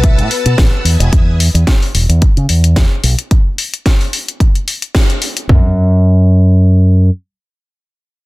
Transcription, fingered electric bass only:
0, 0, Header, 1, 3, 480
1, 0, Start_track
1, 0, Tempo, 545455
1, 994, Time_signature, 4, 2, 24, 8
1, 7268, End_track
2, 0, Start_track
2, 0, Title_t, "Fingered electric bass"
2, 0, Program_c, 0, 33
2, 0, Note_on_c, 0, 35, 91
2, 161, Note_on_c, 0, 45, 91
2, 174, Note_off_c, 0, 35, 0
2, 237, Note_off_c, 0, 45, 0
2, 401, Note_on_c, 0, 47, 80
2, 477, Note_off_c, 0, 47, 0
2, 511, Note_on_c, 0, 33, 81
2, 602, Note_off_c, 0, 33, 0
2, 743, Note_on_c, 0, 40, 82
2, 838, Note_off_c, 0, 40, 0
2, 877, Note_on_c, 0, 28, 97
2, 955, Note_off_c, 0, 28, 0
2, 1358, Note_on_c, 0, 40, 105
2, 1435, Note_off_c, 0, 40, 0
2, 1709, Note_on_c, 0, 28, 83
2, 1801, Note_off_c, 0, 28, 0
2, 1840, Note_on_c, 0, 40, 94
2, 1948, Note_off_c, 0, 40, 0
2, 2086, Note_on_c, 0, 49, 106
2, 2159, Note_off_c, 0, 49, 0
2, 2193, Note_on_c, 0, 40, 89
2, 2497, Note_off_c, 0, 40, 0
2, 2670, Note_on_c, 0, 35, 87
2, 2761, Note_off_c, 0, 35, 0
2, 4833, Note_on_c, 0, 42, 90
2, 6238, Note_off_c, 0, 42, 0
2, 7268, End_track
3, 0, Start_track
3, 0, Title_t, "Muted fingered electric bass strokes"
3, 1954, Note_on_c, 9, 29, 43
3, 2042, Note_off_c, 9, 29, 0
3, 7268, End_track
0, 0, End_of_file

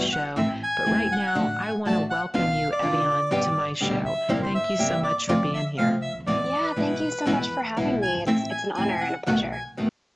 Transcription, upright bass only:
0, 0, Header, 1, 2, 480
1, 0, Start_track
1, 0, Key_signature, 0, "minor"
1, 0, Tempo, 491400
1, 360, Time_signature, 4, 2, 24, 8
1, 5631, Tempo, 500000
1, 9593, End_track
2, 0, Start_track
2, 0, Title_t, "Upright bass"
2, 0, Program_c, 0, 32
2, 356, Note_on_c, 0, 33, 88
2, 563, Note_off_c, 0, 33, 0
2, 846, Note_on_c, 0, 28, 56
2, 1050, Note_off_c, 0, 28, 0
2, 1329, Note_on_c, 0, 33, 87
2, 1533, Note_off_c, 0, 33, 0
2, 1812, Note_on_c, 0, 33, 63
2, 2014, Note_off_c, 0, 33, 0
2, 2285, Note_on_c, 0, 35, 92
2, 2486, Note_off_c, 0, 35, 0
2, 2757, Note_on_c, 0, 29, 52
2, 2959, Note_off_c, 0, 29, 0
2, 3235, Note_on_c, 0, 31, 92
2, 3437, Note_off_c, 0, 31, 0
2, 3715, Note_on_c, 0, 38, 61
2, 3915, Note_off_c, 0, 38, 0
2, 4186, Note_on_c, 0, 31, 91
2, 4388, Note_off_c, 0, 31, 0
2, 4669, Note_on_c, 0, 31, 63
2, 4870, Note_off_c, 0, 31, 0
2, 5150, Note_on_c, 0, 41, 86
2, 5354, Note_off_c, 0, 41, 0
2, 5638, Note_on_c, 0, 36, 64
2, 5835, Note_off_c, 0, 36, 0
2, 5933, Note_on_c, 0, 37, 50
2, 5981, Note_off_c, 0, 37, 0
2, 5987, Note_on_c, 0, 38, 64
2, 6046, Note_off_c, 0, 38, 0
2, 6052, Note_on_c, 0, 39, 72
2, 6105, Note_off_c, 0, 39, 0
2, 6110, Note_on_c, 0, 40, 87
2, 6311, Note_off_c, 0, 40, 0
2, 6591, Note_on_c, 0, 35, 62
2, 6791, Note_off_c, 0, 35, 0
2, 7070, Note_on_c, 0, 40, 87
2, 7274, Note_off_c, 0, 40, 0
2, 7555, Note_on_c, 0, 35, 61
2, 7760, Note_off_c, 0, 35, 0
2, 7862, Note_on_c, 0, 30, 45
2, 7912, Note_off_c, 0, 30, 0
2, 7917, Note_on_c, 0, 31, 64
2, 7974, Note_off_c, 0, 31, 0
2, 7980, Note_on_c, 0, 32, 68
2, 8039, Note_off_c, 0, 32, 0
2, 8045, Note_on_c, 0, 33, 89
2, 8243, Note_off_c, 0, 33, 0
2, 8517, Note_on_c, 0, 28, 56
2, 8720, Note_off_c, 0, 28, 0
2, 9002, Note_on_c, 0, 35, 92
2, 9201, Note_off_c, 0, 35, 0
2, 9486, Note_on_c, 0, 30, 59
2, 9593, Note_off_c, 0, 30, 0
2, 9593, End_track
0, 0, End_of_file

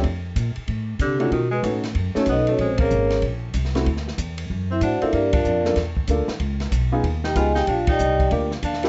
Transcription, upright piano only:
0, 0, Header, 1, 2, 480
1, 0, Start_track
1, 0, Tempo, 317965
1, 69, Time_signature, 4, 2, 24, 8
1, 13407, End_track
2, 0, Start_track
2, 0, Title_t, "Upright piano"
2, 0, Program_c, 0, 0
2, 1799, Note_on_c, 0, 57, 63
2, 1803, Note_on_c, 0, 61, 55
2, 1809, Note_on_c, 0, 63, 55
2, 1815, Note_on_c, 0, 66, 71
2, 1963, Note_off_c, 0, 57, 0
2, 1965, Note_off_c, 0, 61, 0
2, 1968, Note_off_c, 0, 63, 0
2, 1971, Note_off_c, 0, 66, 0
2, 2459, Note_on_c, 0, 57, 57
2, 2468, Note_on_c, 0, 63, 52
2, 2469, Note_on_c, 0, 61, 52
2, 2475, Note_on_c, 0, 66, 60
2, 2738, Note_off_c, 0, 57, 0
2, 2743, Note_off_c, 0, 61, 0
2, 2743, Note_off_c, 0, 63, 0
2, 2746, Note_off_c, 0, 66, 0
2, 3245, Note_on_c, 0, 61, 67
2, 3247, Note_on_c, 0, 57, 72
2, 3253, Note_on_c, 0, 63, 61
2, 3257, Note_on_c, 0, 69, 78
2, 3406, Note_off_c, 0, 61, 0
2, 3407, Note_off_c, 0, 57, 0
2, 3410, Note_off_c, 0, 63, 0
2, 3412, Note_off_c, 0, 69, 0
2, 5661, Note_on_c, 0, 57, 64
2, 5668, Note_on_c, 0, 60, 56
2, 5668, Note_on_c, 0, 66, 66
2, 5672, Note_on_c, 0, 64, 55
2, 5814, Note_off_c, 0, 57, 0
2, 5817, Note_off_c, 0, 60, 0
2, 5817, Note_off_c, 0, 66, 0
2, 5820, Note_off_c, 0, 64, 0
2, 7580, Note_on_c, 0, 62, 54
2, 7585, Note_on_c, 0, 65, 52
2, 7586, Note_on_c, 0, 58, 59
2, 7587, Note_on_c, 0, 69, 67
2, 7733, Note_off_c, 0, 62, 0
2, 7735, Note_off_c, 0, 65, 0
2, 7736, Note_off_c, 0, 58, 0
2, 7737, Note_off_c, 0, 69, 0
2, 8538, Note_on_c, 0, 58, 66
2, 8542, Note_on_c, 0, 62, 57
2, 8544, Note_on_c, 0, 65, 54
2, 8546, Note_on_c, 0, 69, 67
2, 8692, Note_off_c, 0, 58, 0
2, 8694, Note_off_c, 0, 62, 0
2, 8695, Note_off_c, 0, 65, 0
2, 8696, Note_off_c, 0, 69, 0
2, 9196, Note_on_c, 0, 58, 62
2, 9203, Note_on_c, 0, 62, 55
2, 9209, Note_on_c, 0, 65, 54
2, 9213, Note_on_c, 0, 69, 63
2, 9466, Note_off_c, 0, 58, 0
2, 9470, Note_off_c, 0, 62, 0
2, 9473, Note_off_c, 0, 65, 0
2, 9475, Note_off_c, 0, 69, 0
2, 10447, Note_on_c, 0, 59, 69
2, 10451, Note_on_c, 0, 65, 68
2, 10455, Note_on_c, 0, 63, 65
2, 10462, Note_on_c, 0, 68, 78
2, 10606, Note_off_c, 0, 59, 0
2, 10608, Note_off_c, 0, 65, 0
2, 10610, Note_off_c, 0, 63, 0
2, 10614, Note_off_c, 0, 68, 0
2, 11102, Note_on_c, 0, 71, 67
2, 11104, Note_on_c, 0, 59, 62
2, 11104, Note_on_c, 0, 63, 51
2, 11109, Note_on_c, 0, 65, 54
2, 11379, Note_off_c, 0, 71, 0
2, 11380, Note_off_c, 0, 59, 0
2, 11380, Note_off_c, 0, 63, 0
2, 11383, Note_off_c, 0, 65, 0
2, 12552, Note_on_c, 0, 58, 66
2, 12554, Note_on_c, 0, 62, 58
2, 12557, Note_on_c, 0, 65, 58
2, 12562, Note_on_c, 0, 67, 69
2, 12824, Note_off_c, 0, 58, 0
2, 12825, Note_off_c, 0, 62, 0
2, 12826, Note_off_c, 0, 65, 0
2, 12829, Note_off_c, 0, 67, 0
2, 13330, Note_on_c, 0, 58, 65
2, 13336, Note_on_c, 0, 62, 62
2, 13345, Note_on_c, 0, 64, 61
2, 13347, Note_on_c, 0, 67, 73
2, 13407, Note_off_c, 0, 58, 0
2, 13407, Note_off_c, 0, 62, 0
2, 13407, Note_off_c, 0, 64, 0
2, 13407, Note_off_c, 0, 67, 0
2, 13407, End_track
0, 0, End_of_file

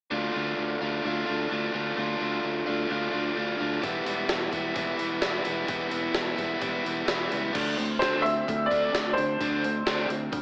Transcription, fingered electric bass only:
0, 0, Header, 1, 2, 480
1, 0, Start_track
1, 0, Tempo, 464396
1, 116, Time_signature, 4, 2, 24, 8
1, 10761, End_track
2, 0, Start_track
2, 0, Title_t, "Fingered electric bass"
2, 0, Program_c, 0, 33
2, 120, Note_on_c, 0, 38, 76
2, 298, Note_off_c, 0, 38, 0
2, 370, Note_on_c, 0, 38, 68
2, 545, Note_off_c, 0, 38, 0
2, 607, Note_on_c, 0, 38, 57
2, 783, Note_off_c, 0, 38, 0
2, 842, Note_on_c, 0, 38, 71
2, 1020, Note_off_c, 0, 38, 0
2, 1086, Note_on_c, 0, 38, 79
2, 1263, Note_off_c, 0, 38, 0
2, 1339, Note_on_c, 0, 38, 75
2, 1511, Note_off_c, 0, 38, 0
2, 1571, Note_on_c, 0, 38, 67
2, 1746, Note_off_c, 0, 38, 0
2, 1803, Note_on_c, 0, 38, 73
2, 1982, Note_off_c, 0, 38, 0
2, 2045, Note_on_c, 0, 38, 89
2, 2223, Note_off_c, 0, 38, 0
2, 2285, Note_on_c, 0, 38, 70
2, 2463, Note_off_c, 0, 38, 0
2, 2526, Note_on_c, 0, 38, 68
2, 2704, Note_off_c, 0, 38, 0
2, 2775, Note_on_c, 0, 38, 70
2, 2949, Note_off_c, 0, 38, 0
2, 2999, Note_on_c, 0, 38, 84
2, 3180, Note_off_c, 0, 38, 0
2, 3242, Note_on_c, 0, 38, 72
2, 3422, Note_off_c, 0, 38, 0
2, 3479, Note_on_c, 0, 38, 68
2, 3660, Note_off_c, 0, 38, 0
2, 3727, Note_on_c, 0, 38, 68
2, 3905, Note_off_c, 0, 38, 0
2, 3963, Note_on_c, 0, 28, 87
2, 4142, Note_off_c, 0, 28, 0
2, 4197, Note_on_c, 0, 28, 74
2, 4378, Note_off_c, 0, 28, 0
2, 4450, Note_on_c, 0, 28, 69
2, 4627, Note_off_c, 0, 28, 0
2, 4683, Note_on_c, 0, 28, 72
2, 4862, Note_off_c, 0, 28, 0
2, 4925, Note_on_c, 0, 28, 85
2, 5103, Note_off_c, 0, 28, 0
2, 5163, Note_on_c, 0, 28, 68
2, 5342, Note_off_c, 0, 28, 0
2, 5410, Note_on_c, 0, 28, 74
2, 5586, Note_off_c, 0, 28, 0
2, 5650, Note_on_c, 0, 28, 84
2, 5827, Note_off_c, 0, 28, 0
2, 5876, Note_on_c, 0, 28, 89
2, 6058, Note_off_c, 0, 28, 0
2, 6110, Note_on_c, 0, 28, 76
2, 6294, Note_off_c, 0, 28, 0
2, 6351, Note_on_c, 0, 28, 68
2, 6534, Note_off_c, 0, 28, 0
2, 6600, Note_on_c, 0, 28, 71
2, 6779, Note_off_c, 0, 28, 0
2, 6840, Note_on_c, 0, 28, 84
2, 7019, Note_off_c, 0, 28, 0
2, 7086, Note_on_c, 0, 28, 74
2, 7263, Note_off_c, 0, 28, 0
2, 7316, Note_on_c, 0, 28, 77
2, 7497, Note_off_c, 0, 28, 0
2, 7570, Note_on_c, 0, 37, 75
2, 7745, Note_off_c, 0, 37, 0
2, 7806, Note_on_c, 0, 38, 91
2, 8024, Note_off_c, 0, 38, 0
2, 8058, Note_on_c, 0, 38, 74
2, 8270, Note_off_c, 0, 38, 0
2, 8289, Note_on_c, 0, 38, 69
2, 8725, Note_off_c, 0, 38, 0
2, 8771, Note_on_c, 0, 38, 80
2, 8986, Note_off_c, 0, 38, 0
2, 9007, Note_on_c, 0, 38, 70
2, 9223, Note_off_c, 0, 38, 0
2, 9234, Note_on_c, 0, 38, 82
2, 9456, Note_off_c, 0, 38, 0
2, 9485, Note_on_c, 0, 38, 83
2, 9701, Note_off_c, 0, 38, 0
2, 9720, Note_on_c, 0, 38, 84
2, 10159, Note_off_c, 0, 38, 0
2, 10198, Note_on_c, 0, 38, 72
2, 10416, Note_off_c, 0, 38, 0
2, 10433, Note_on_c, 0, 38, 70
2, 10653, Note_off_c, 0, 38, 0
2, 10676, Note_on_c, 0, 38, 80
2, 10761, Note_off_c, 0, 38, 0
2, 10761, End_track
0, 0, End_of_file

